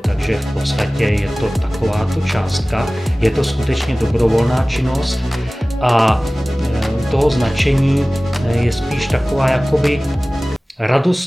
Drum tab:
RD |----------------|----------------|----------------|----------------|
HH |x-x-x-x-x-x-x-x-|x-x-x-x-x-x-x-x-|x-x-x-x-x-x-x-x-|x-x-x-x-x-x-x-x-|
CP |--------x-------|--------x-------|--------x-------|--------x-------|
SD |--------r------r|--r------r-----r|--------r------r|--r------r----oo|
BD |o----------o----|o----------o----|o----------o----|o----------o----|

RD |x---------------|x---------------|x---------------|
HH |x-x-x-x-x-x-x-x-|x-x-x-x-x-x-x-x-|x-x-x-x-x-x-x-x-|
CP |--------x-------|--------x-------|--------x-------|
SD |--------r------r|--r------r-----r|--------r------r|
BD |o----------o----|o----------o----|o----------o----|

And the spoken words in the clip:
Takže v podstatě je to takováto částka. Je to skutečně dobrovolná činnost a eh, u toho značení eh, je spíš taková jakoby radost